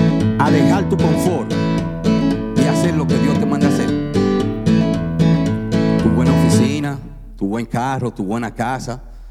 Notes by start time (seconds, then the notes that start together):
Already playing: E2
0.08 C#4 E4
0.20 A2
0.46 E3 A3 C#4 E4
0.60 C#4 E4
0.73 E2
0.99 E3 A3 C#4 E4
1.14 C#4 E4
1.26 A2
1.50 E3 A3 C#4 E4
1.78 E2
2.04 E3 A3 C#4 E4
2.19 C#4 E4
2.31 A2
2.56 E3 A3 C#4 E4
2.71 C#4 E4
2.84 E2
3.09 E3 A3 C#4 E4
3.35 G2
3.61 D3 G3 B3 G4
3.76 B3 G4
3.88 D3
4.14 D3 G3 B3 G4
4.40 A2
4.66 E3 A3 C#4 E4
4.81 C#4 E4
4.94 E2
5.19 E3 A3 C#4 E4
5.34 C#4 E4
5.46 A2
5.72 E3 A3 C#4 E4
5.99 E2
6.25 E3 A3 C#4 E4
6.51 A2 E3 A3 C#4 E4